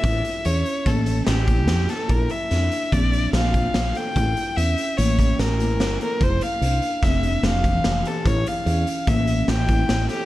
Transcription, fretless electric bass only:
\new Staff \with { instrumentName = "Fretless electric bass" } { \clef bass \time 5/4 \key a \phrygian \tempo 4 = 146 a,,8 r8 e,8 r8 a,,4 a,,4 f,8 r8 | bes,,8 r8 f,8 r8 bes,,4 bes,,4 bes,,8 r8 | a,,8 r8 e,8 r8 a,,4 a,,4 g,,8 r8 | f,,8 r8 c,8 r8 f,,4 f,,4 f,,8 r8 |
a,,8 r8 e,8 r8 a,,4 a,,4 a,,8 r8 | }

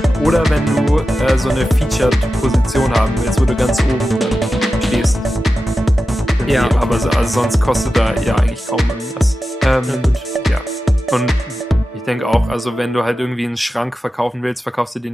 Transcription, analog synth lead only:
\new Staff \with { instrumentName = "Analog synth lead" } { \time 4/4 \key c \major \tempo 4 = 144 c''16 e'16 e'16 b'16 e'16 e'16 b'16 e'16 c''16 e'16 b'4~ b'16 r16 | a'16 a16 a16 g'16 a16 a16 g'16 a16 a'16 a16 g'4~ g'16 r16 | a'16 a16 a16 g'16 a16 a16 g'16 a16 a'16 a16 b'4~ b'16 r16 | r1 |
r1 | r1 | r1 | r1 | }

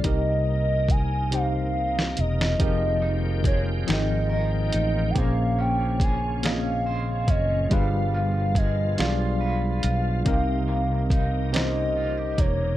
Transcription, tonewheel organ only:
\new Staff \with { instrumentName = "Tonewheel organ" } { \time 6/8 \key c \phrygian \tempo 4. = 47 << { <c ees'>2. | <ees f g''>2. | <des des'>2. | <b, f'>2. |
<c ees'>2. | } \\ { bes2.~ | bes2. | r2. | r2. |
bes2. | } >> }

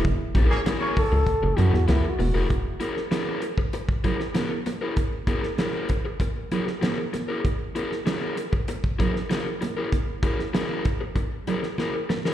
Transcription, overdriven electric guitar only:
\new Staff \with { instrumentName = "Overdriven electric guitar" } { \time 4/4 \key e \lydian \tempo 4 = 97 r8 <e' gis' ais'>16 r16 <e' gis' ais'>8 r4 <e' gis' ais'>16 r16 <e' gis' ais'>16 r8 <e' gis' ais'>16 | r8 <e' gis' ais'>16 r16 <e' gis' ais'>8 r4 <e' gis' ais'>16 r16 <e' gis' ais'>16 r8 <e' gis' ais'>16 | r8 <e' gis' ais'>16 r16 <e' gis' ais'>8 r4 <e' gis' ais'>16 r16 <e' gis' ais'>16 r8 <e' gis' ais'>16 | r8 <e' gis' ais'>16 r16 <e' gis' ais'>8 r4 <e' gis' ais'>16 r16 <e' gis' ais'>16 r8 <e' gis' ais'>16 |
r8 <e' gis' ais'>16 r16 <e' gis' ais'>8 r4 <e' gis' ais'>16 r16 <e' gis' ais'>16 r8 <e' gis' ais'>16 | }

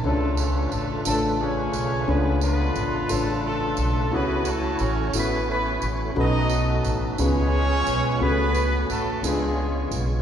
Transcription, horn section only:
\new Staff \with { instrumentName = "Horn section" } { \time 6/8 \key cis \phrygian \tempo 4. = 59 << { <a a'>8 <cis' cis''>8 <a a'>8 <a a'>8 <cis' cis''>4 | <b b'>8 <b b'>4 <a a'>8 <a a'>4 | <b b'>8 <a a'>8 <cis' cis''>8 <b b'>8 <b b'>8 r8 | <dis' dis''>4 r8 <cis' cis''>4. |
<b b'>4 <a a'>8 <gis gis'>4 r8 | } \\ { <d' eis'>4. r8 <eis' gis'>4 | <d' eis'>8 <d' eis'>4. <d' eis'>4 | <e' fis'>4. r4. | <fis' a'>4. <eis' gis'>4. |
fis'4. <b eis'>4. | } >> }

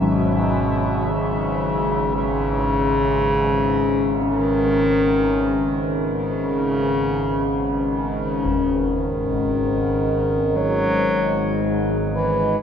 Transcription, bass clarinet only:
\new Staff \with { instrumentName = "Bass clarinet" } { \clef bass \time 4/4 \key gis \minor \tempo 4 = 57 b,4 cis4 cis2 | dis4.~ dis16 r16 cis4. r8 | dis2 fis4 r8 e8 | }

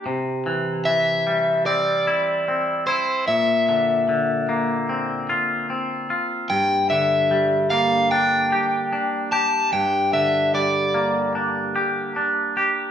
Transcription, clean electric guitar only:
\new Staff \with { instrumentName = "Clean electric guitar" } { \time 4/4 \key g \dorian \tempo 4 = 74 c8 e8 e8 g8 c'8 e'8 c'8 e'8 | bes,8 d8 d8 bes8 c'8 f'8 c'8 f'8 | g,8 d8 g8 bes8 d'8 g'8 d'8 g'8 | g,8 d8 g8 bes8 d'8 g'8 d'8 g'8 | }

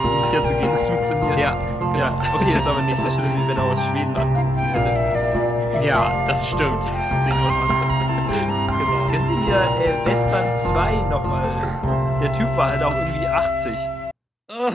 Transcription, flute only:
\new Staff \with { instrumentName = "Flute" } { \time 12/8 \key c \mixolydian \tempo 4. = 102 bes''4 g''8 f''1 a''8~ | a''8 bes''8 a''4 g''8 bes''8 a''8 g''8 g''8 e''8 f''8 g''8 | f''8 e''8 d''4 r8 e''8 f''4. r4 g''8~ | g''8 bes''8 c'''4 bes''8 a''8 g''8 bes''8 c'''4 a''8 bes''8~ |
bes''4 g''8 f''1 r8 | e''1. | }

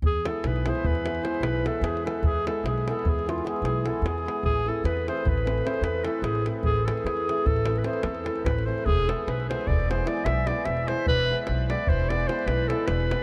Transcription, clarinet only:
\new Staff \with { instrumentName = "Clarinet" } { \time 11/8 \tempo 4 = 150 gis'8 a'8 b'8 c''8 b'4 c''8 b'8 a'8 gis'8 a'8 | gis'8 a'8 gis'8 a'8 gis'8 f'8 gis'8 gis'8 a'8 gis'4 | gis'8 a'8 b'8 c''8 b'4 c''8 b'8 a'8 gis'8 r8 | gis'8 a'8 gis'4 a'8. b'16 c''8 a'4 b'8 c''8 |
gis'8 a'8 b'8 c''8 d''8 c''8 d''8 e''8 d''8 e''8 c''8 | b'8. r8. d''8 c''8 d''8 c''8 b'8 a'8 b'4 | }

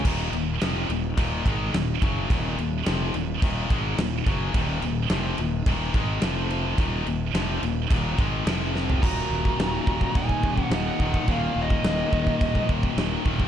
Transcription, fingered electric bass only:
\new Staff \with { instrumentName = "Fingered electric bass" } { \clef bass \time 4/4 \key ees \minor \tempo 4 = 107 ees,,8 ees,,8 f,,8 ees,,8 ees,,8 aes,,8 ees,,8 ges,,8 | ees,,8 ees,,8 f,,8 ees,,8 ees,,8 aes,,8 ees,,8 ges,,8 | ees,,8 ees,,8 f,,8 ees,,8 ees,,8 aes,,8 f,,4 | ees,,8 ees,,8 f,,8 ees,,8 ees,,8 aes,,8 f,,4 |
ees,,8 ees,,8 ees,,8 ees,,8 ees,,8 ees,,8 ees,,8 ees,,8 | ees,,8 ees,,8 ees,,8 ees,,8 ees,,8 ees,,8 ees,,8 ees,,8 | }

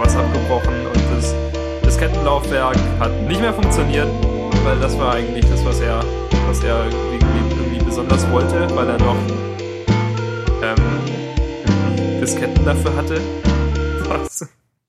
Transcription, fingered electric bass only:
\new Staff \with { instrumentName = "Fingered electric bass" } { \clef bass \time 12/8 \key c \major \tempo 4. = 67 e,4. d,4. bes,,4. f,,4. | g,,4. a,,4. b,,4. c,4. | d,4. f,4. g,4. a,4. | c4. g,4. e,4. d,4. | }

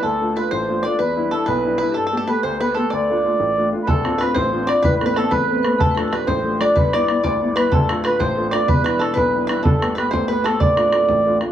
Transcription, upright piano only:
\new Staff \with { instrumentName = "Upright piano" } { \time 6/8 \key d \dorian \tempo 4. = 125 d,8 <a d' f'>8 <a d' f'>8 a,,8 <a d' f'>8 <a d' f'>8 | e,8 <g d' e'>8 <g d' e'>8 b,,8 <g d' e'>8 <g d' e'>8 | g,8 <a b g'>8 <a b g'>8 d,8 <a b g'>8 <a b g'>8 | d,8 <a d' f'>8 <a d' f'>8 a,,8 <a d' f'>8 <a d' f'>8 |
<d,, d,>8 <c' d' f'>8 <c' d' f'>8 a,,8 <c' d' f'>8 <c' d' f'>8 | <a,, a,>8 <a b c'>8 <a b c'>8 e,8 <a b c'>8 <a b c'>8 | <d,, d,>8 <f a d'>8 <f a d'>8 a,,8 <f a d'>8 <f a d'>8 | <g,, g,>8 <g b e'>8 <g b e'>8 d,8 <g b e'>8 <g b e'>8 |
<d,, d,>8 <a d' f'>8 <a d' f'>8 a,,8 <a d' f'>8 <a d' f'>8 | <e,, e,>8 <g d' e'>8 <g d' e'>8 b,,8 <g d' e'>8 <g d' e'>8 | <g,, g,>8 <a b g'>8 <a b g'>8 d,8 <a b g'>8 <a b g'>8 | <d,, d,>8 <a d' f'>8 <a d' f'>8 a,,8 <a d' f'>8 <a d' f'>8 | }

